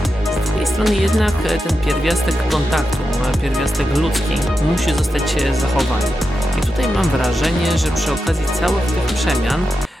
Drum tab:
HH |x---x---x---x---x---xx--x---x-x-|x---x---x---x---x---xx--x---x-x-|x---x---x---x---x---xx--x---x-x-|x---x---x---x---x---xx--x---x-x-|
CP |----------------x---------------|----------------x---------------|----------------x---------------|----------------x---------------|
SD |----------------o---------------|----------------o---------------|----------------o---------------|----------------o---------------|
BD |o---------------------o---------|o-------------------------------|o---------------------o---------|o-------------------------------|

HH |x---x---x---x---x---xx--x---x-x-|x---x---x---x---x---xx--x---x-x-|
CP |----------------x---------------|----------------x---------------|
SD |----------------o---------------|----------------o---------------|
BD |o---------------------o---------|o-------------------------------|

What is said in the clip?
z drugiej strony jednak e, ten pierwiastek kontaktu, e, pierwiastek ludzki musi zostać e, zachowany. I tutaj mam wrażenie, że przy okazji całych tych przemian